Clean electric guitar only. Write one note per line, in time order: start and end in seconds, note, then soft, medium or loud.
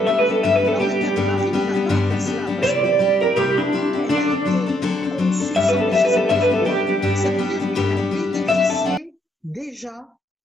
0.07 0.19 E5 medium
0.19 0.31 B4 medium
0.31 0.43 A4 medium
0.43 0.55 E5 medium
0.56 0.67 B4 medium
0.68 0.80 A4 medium
0.80 1.87 G4 medium
2.63 3.19 D5 loud
3.21 3.36 A#4 medium
3.37 3.57 G4 medium
3.58 4.08 D4 medium
4.09 4.45 D4 loud
5.56 5.68 E5 loud
5.69 5.80 B4 medium
5.81 5.92 A4 medium
5.93 6.04 E5 medium
6.05 6.17 B4 medium
6.17 6.29 A4 medium
6.29 6.41 E5 medium
6.41 6.53 B4 medium
6.54 6.65 A4 medium
6.66 7.73 G4 medium
8.49 8.70 E5 medium
8.70 8.86 A5 medium
8.86 8.97 F#5 loud